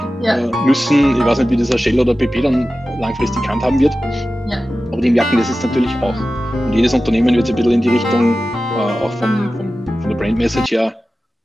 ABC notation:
X:1
M:4/4
L:1/8
Q:1/4=180
K:Gdor
V:1 name="Grand piano"
z3 [_d_ab_d'] [cc'] [dabd'] [_eab_e'] [eabe'] | z4 z c _d [_e=e] | f g b =b c' _b a g | f4 z4 |
[A,,A,A]2 [C,CE]2 [A,,A,A] [C,CE]2 [C,Cc]- | [C,Cc] [_E,_E_G]2 [E,EG] [C,Cc] [E,EG]2 [B,,B,B] | [B,,B,B]2 [D,DF]2 [B,,B,B] [D,DF]2 [=B,,=B,=B]- | [=B,,=B,=B] [D,DF]2 [E,E_A] [^B,,^B,^B] [E,E^G]2 [B,,B,B] |]
V:2 name="Grand piano"
[_A,B,_E]8 | [^G,B,E]8 | z3 [G,A,D]4- [G,A,D] | [A,B,F]4 [A,B,DE]3 z |
z8 | z8 | z8 | z8 |]
V:3 name="Tenor saxophone"
z8 | z8 | z8 | z6 z D |
C D2 C B, A,2 _A,- | _A, z6 D | C D2 C2 B,2 A,- | A, z6 ^B, |]
V:4 name="Fingered electric bass" clef=bass
_G,,3 B,,3 C,,2- | C,,3 ^G,,,3 F,,,2- | F,,,3 C,,3 G,,,2- | G,,,3 C,,2 E,, F,,2- |
F,,3 C,,3 _A,,,2- | _A,,,3 _E,,2 F,, G,,2- | G,,3 B,,3 =B,,2- | =B,,3 E,,2 _B,,, A,,,2 |]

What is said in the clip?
ja. äh, müssen. Ich weiß nicht, wie das Shell oder PP dann langfristig handhaben wird. Ja. Aber die merken das jetzt natürlich auch. Und jedes Unternehmen wird sich ein bisschen in die Richtung äh, auch vom, vom, von der Brand Message her